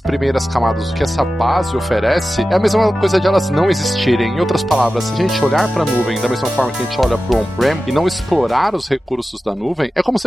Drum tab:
HH |----------------|----------------|x-x-x-x-x-x-x-x-|x-x-x-x---------|
SD |----------------|----------------|----------------|----o---o-ooo-oo|
BD |----------------|----------------|----------------|o-o-----o-------|